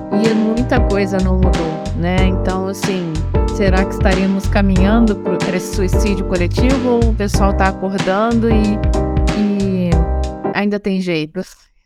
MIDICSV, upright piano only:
0, 0, Header, 1, 2, 480
1, 0, Start_track
1, 0, Tempo, 645161
1, 1623, Time_signature, 4, 2, 24, 8
1, 7838, End_track
2, 0, Start_track
2, 0, Title_t, "Upright piano"
2, 0, Program_c, 0, 0
2, 87, Note_on_c, 0, 51, 100
2, 89, Note_on_c, 0, 55, 87
2, 91, Note_on_c, 0, 60, 84
2, 93, Note_on_c, 0, 63, 88
2, 94, Note_on_c, 0, 67, 105
2, 522, Note_off_c, 0, 51, 0
2, 523, Note_off_c, 0, 55, 0
2, 524, Note_off_c, 0, 60, 0
2, 525, Note_off_c, 0, 63, 0
2, 526, Note_off_c, 0, 67, 0
2, 564, Note_on_c, 0, 51, 93
2, 566, Note_on_c, 0, 55, 82
2, 568, Note_on_c, 0, 60, 84
2, 570, Note_on_c, 0, 63, 83
2, 571, Note_on_c, 0, 67, 99
2, 877, Note_off_c, 0, 51, 0
2, 878, Note_off_c, 0, 55, 0
2, 879, Note_off_c, 0, 60, 0
2, 880, Note_off_c, 0, 63, 0
2, 881, Note_off_c, 0, 67, 0
2, 1070, Note_on_c, 0, 51, 91
2, 1072, Note_on_c, 0, 55, 89
2, 1073, Note_on_c, 0, 60, 89
2, 1074, Note_on_c, 0, 63, 80
2, 1077, Note_on_c, 0, 67, 103
2, 1370, Note_off_c, 0, 51, 0
2, 1371, Note_off_c, 0, 55, 0
2, 1371, Note_off_c, 0, 60, 0
2, 1372, Note_off_c, 0, 63, 0
2, 1373, Note_off_c, 0, 67, 0
2, 1619, Note_on_c, 0, 55, 93
2, 1621, Note_on_c, 0, 58, 85
2, 1623, Note_on_c, 0, 62, 92
2, 1626, Note_on_c, 0, 65, 85
2, 1627, Note_on_c, 0, 69, 93
2, 2407, Note_off_c, 0, 55, 0
2, 2408, Note_off_c, 0, 58, 0
2, 2409, Note_off_c, 0, 62, 0
2, 2411, Note_off_c, 0, 65, 0
2, 2411, Note_off_c, 0, 69, 0
2, 2484, Note_on_c, 0, 55, 86
2, 2487, Note_on_c, 0, 58, 87
2, 2489, Note_on_c, 0, 62, 85
2, 2489, Note_on_c, 0, 65, 81
2, 2492, Note_on_c, 0, 69, 108
2, 2789, Note_off_c, 0, 55, 0
2, 2791, Note_off_c, 0, 58, 0
2, 2794, Note_off_c, 0, 62, 0
2, 2795, Note_off_c, 0, 65, 0
2, 2798, Note_off_c, 0, 69, 0
2, 2801, Note_on_c, 0, 55, 99
2, 2803, Note_on_c, 0, 58, 92
2, 2805, Note_on_c, 0, 62, 85
2, 2806, Note_on_c, 0, 65, 88
2, 2809, Note_on_c, 0, 69, 105
2, 3382, Note_off_c, 0, 55, 0
2, 3383, Note_off_c, 0, 58, 0
2, 3384, Note_off_c, 0, 62, 0
2, 3385, Note_off_c, 0, 65, 0
2, 3386, Note_off_c, 0, 69, 0
2, 3551, Note_on_c, 0, 55, 84
2, 3553, Note_on_c, 0, 58, 87
2, 3555, Note_on_c, 0, 62, 87
2, 3557, Note_on_c, 0, 65, 92
2, 3559, Note_on_c, 0, 69, 99
2, 3896, Note_off_c, 0, 55, 0
2, 3897, Note_off_c, 0, 58, 0
2, 3899, Note_off_c, 0, 62, 0
2, 3901, Note_off_c, 0, 65, 0
2, 3903, Note_off_c, 0, 69, 0
2, 3907, Note_on_c, 0, 55, 92
2, 3909, Note_on_c, 0, 58, 85
2, 3911, Note_on_c, 0, 62, 82
2, 3913, Note_on_c, 0, 65, 90
2, 3914, Note_on_c, 0, 69, 113
2, 4352, Note_off_c, 0, 55, 0
2, 4353, Note_off_c, 0, 58, 0
2, 4354, Note_off_c, 0, 62, 0
2, 4355, Note_off_c, 0, 65, 0
2, 4356, Note_off_c, 0, 69, 0
2, 4418, Note_on_c, 0, 55, 98
2, 4420, Note_on_c, 0, 58, 86
2, 4421, Note_on_c, 0, 62, 82
2, 4423, Note_on_c, 0, 65, 87
2, 4425, Note_on_c, 0, 69, 103
2, 4724, Note_off_c, 0, 55, 0
2, 4725, Note_off_c, 0, 58, 0
2, 4725, Note_off_c, 0, 62, 0
2, 4726, Note_off_c, 0, 65, 0
2, 4727, Note_off_c, 0, 69, 0
2, 4889, Note_on_c, 0, 55, 94
2, 4890, Note_on_c, 0, 58, 84
2, 4892, Note_on_c, 0, 62, 84
2, 4894, Note_on_c, 0, 65, 85
2, 4895, Note_on_c, 0, 69, 98
2, 5199, Note_off_c, 0, 55, 0
2, 5200, Note_off_c, 0, 58, 0
2, 5201, Note_off_c, 0, 62, 0
2, 5202, Note_off_c, 0, 65, 0
2, 5202, Note_off_c, 0, 69, 0
2, 5463, Note_on_c, 0, 51, 87
2, 5465, Note_on_c, 0, 55, 84
2, 5467, Note_on_c, 0, 60, 87
2, 5469, Note_on_c, 0, 63, 82
2, 5470, Note_on_c, 0, 67, 102
2, 6249, Note_off_c, 0, 51, 0
2, 6250, Note_off_c, 0, 55, 0
2, 6251, Note_off_c, 0, 60, 0
2, 6252, Note_off_c, 0, 63, 0
2, 6253, Note_off_c, 0, 67, 0
2, 6325, Note_on_c, 0, 51, 93
2, 6328, Note_on_c, 0, 55, 81
2, 6330, Note_on_c, 0, 60, 84
2, 6332, Note_on_c, 0, 63, 81
2, 6333, Note_on_c, 0, 67, 101
2, 6637, Note_off_c, 0, 51, 0
2, 6638, Note_off_c, 0, 55, 0
2, 6640, Note_off_c, 0, 60, 0
2, 6641, Note_off_c, 0, 63, 0
2, 6642, Note_off_c, 0, 67, 0
2, 6648, Note_on_c, 0, 51, 96
2, 6649, Note_on_c, 0, 55, 84
2, 6651, Note_on_c, 0, 60, 88
2, 6654, Note_on_c, 0, 63, 95
2, 6655, Note_on_c, 0, 67, 105
2, 7226, Note_off_c, 0, 51, 0
2, 7227, Note_off_c, 0, 55, 0
2, 7228, Note_off_c, 0, 60, 0
2, 7229, Note_off_c, 0, 63, 0
2, 7230, Note_off_c, 0, 67, 0
2, 7377, Note_on_c, 0, 51, 90
2, 7379, Note_on_c, 0, 55, 84
2, 7381, Note_on_c, 0, 60, 83
2, 7382, Note_on_c, 0, 63, 85
2, 7384, Note_on_c, 0, 67, 99
2, 7734, Note_off_c, 0, 51, 0
2, 7735, Note_off_c, 0, 55, 0
2, 7736, Note_off_c, 0, 60, 0
2, 7737, Note_off_c, 0, 63, 0
2, 7738, Note_off_c, 0, 67, 0
2, 7767, Note_on_c, 0, 51, 106
2, 7768, Note_on_c, 0, 55, 90
2, 7770, Note_on_c, 0, 60, 86
2, 7771, Note_on_c, 0, 63, 87
2, 7773, Note_on_c, 0, 67, 106
2, 7838, Note_off_c, 0, 51, 0
2, 7838, Note_off_c, 0, 55, 0
2, 7838, Note_off_c, 0, 60, 0
2, 7838, Note_off_c, 0, 63, 0
2, 7838, Note_off_c, 0, 67, 0
2, 7838, End_track
0, 0, End_of_file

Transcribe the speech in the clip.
E muita coisa não mudou, né? Então, assim, será que estaríamos caminhando para esse suicídio coletivo ou o pessoal está acordando e, e ainda tem jeito?